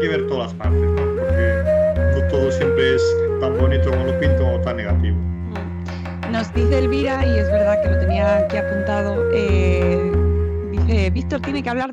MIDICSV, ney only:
0, 0, Header, 1, 2, 480
1, 0, Start_track
1, 0, Tempo, 652884
1, 482, Time_signature, 9, 3, 24, 8
1, 8692, End_track
2, 0, Start_track
2, 0, Title_t, "Ney"
2, 0, Program_c, 0, 77
2, 35, Note_on_c, 0, 68, 59
2, 97, Note_on_c, 0, 67, 61
2, 108, Note_off_c, 0, 68, 0
2, 170, Note_on_c, 0, 68, 60
2, 181, Note_off_c, 0, 67, 0
2, 239, Note_off_c, 0, 68, 0
2, 510, Note_on_c, 0, 68, 87
2, 864, Note_on_c, 0, 72, 89
2, 875, Note_off_c, 0, 68, 0
2, 980, Note_on_c, 0, 73, 94
2, 991, Note_off_c, 0, 72, 0
2, 1209, Note_off_c, 0, 73, 0
2, 1213, Note_on_c, 0, 75, 92
2, 1432, Note_off_c, 0, 75, 0
2, 1436, Note_on_c, 0, 73, 85
2, 1614, Note_off_c, 0, 73, 0
2, 1614, Note_on_c, 0, 73, 62
2, 1688, Note_on_c, 0, 72, 88
2, 1699, Note_off_c, 0, 73, 0
2, 1926, Note_on_c, 0, 70, 86
2, 1937, Note_off_c, 0, 72, 0
2, 2409, Note_on_c, 0, 68, 74
2, 2420, Note_off_c, 0, 70, 0
2, 2639, Note_on_c, 0, 72, 82
2, 2650, Note_off_c, 0, 68, 0
2, 3602, Note_off_c, 0, 72, 0
2, 4810, Note_on_c, 0, 68, 81
2, 5175, Note_on_c, 0, 72, 81
2, 5186, Note_off_c, 0, 68, 0
2, 5281, Note_off_c, 0, 72, 0
2, 5285, Note_on_c, 0, 73, 87
2, 5515, Note_on_c, 0, 75, 94
2, 5526, Note_off_c, 0, 73, 0
2, 5762, Note_on_c, 0, 73, 84
2, 5773, Note_off_c, 0, 75, 0
2, 5948, Note_on_c, 0, 77, 64
2, 5959, Note_off_c, 0, 73, 0
2, 6011, Note_on_c, 0, 75, 91
2, 6022, Note_off_c, 0, 77, 0
2, 6243, Note_off_c, 0, 75, 0
2, 6248, Note_on_c, 0, 73, 86
2, 6731, Note_on_c, 0, 70, 78
2, 6742, Note_off_c, 0, 73, 0
2, 6967, Note_on_c, 0, 68, 80
2, 6978, Note_off_c, 0, 70, 0
2, 7925, Note_off_c, 0, 68, 0
2, 8692, End_track
0, 0, End_of_file